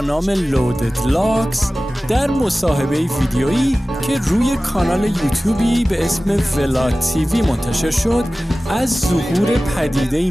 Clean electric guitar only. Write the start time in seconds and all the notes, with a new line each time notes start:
0.56 A3 D4 A4 C#5
0.82 muted clean electric guitar stroke
0.96 A3 D4 A4 C#5
1.07 muted clean electric guitar stroke
1.22 A3 D4 A4 C#5
1.33 A3 D4 A4 D5
1.49 muted clean electric guitar stroke
1.61 muted clean electric guitar stroke
1.75 A3 D4 A4 C#5
1.89 muted clean electric guitar stroke
2.03 muted clean electric guitar stroke
2.14 muted clean electric guitar stroke
2.28 A3 D4 A4 C#5
2.39 muted clean electric guitar stroke
2.55 muted clean electric guitar stroke
2.67 A3 D4 A4 C#5
2.94 muted clean electric guitar stroke
3.09 A3 D4 A4 C#5
3.21 muted clean electric guitar stroke
3.35 A3 D4 A4 C#5
3.46 A3 D4 A4 D5
3.62 muted clean electric guitar stroke
3.73 muted clean electric guitar stroke
3.88 A3 D4 A4 C#5
4.00 A3 D4 A4 C#5
4.15 muted clean electric guitar stroke
4.27 muted clean electric guitar stroke
4.41 A3 D4 A4 C#5
4.54 muted clean electric guitar stroke
4.67 muted clean electric guitar stroke
4.79 B3 F#4 G#4 D5
5.06 muted clean electric guitar stroke
5.20 B3 F#4 G#4 D5
5.48 B3 F#4 G#4 D5
5.58 B3 F#4 G#4 E5
5.75 muted clean electric guitar stroke
5.87 muted clean electric guitar stroke
6.01 B3 F#4 G#4 D5
6.13 muted clean electric guitar stroke
6.27 muted clean electric guitar stroke
6.38 muted clean electric guitar stroke
6.53 B3 F#4 G#4 D5
6.65 muted clean electric guitar stroke
6.79 muted clean electric guitar stroke
6.91 B3 F#4 G#4 D5
7.17 muted clean electric guitar stroke
7.31 B3 F#4 G#4 D5
7.44 muted clean electric guitar stroke
7.58 B3 F#4 G#4 D5
7.70 B3 F#4 G#4 E5
7.86 muted clean electric guitar stroke
7.97 muted clean electric guitar stroke
8.11 B3 F#4 G#4 D5
8.40 muted clean electric guitar stroke
8.52 muted clean electric guitar stroke
8.66 B3 F#4 G#4 D5
8.76 muted clean electric guitar stroke
8.92 muted clean electric guitar stroke
9.03 A3 D4 F#4 C#5
9.30 muted clean electric guitar stroke
9.43 A3 D4 F#4 C#5
9.55 A3 D4 F#4 D5
9.70 muted clean electric guitar stroke
9.82 muted clean electric guitar stroke
9.95 A3 D4 F#4 C#5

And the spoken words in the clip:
نام لودد لاکس در مصاحبه ویدیویی که روی کانال یوتیوبی به اسم ولا تیوی منتشر شد از ظهور پدیده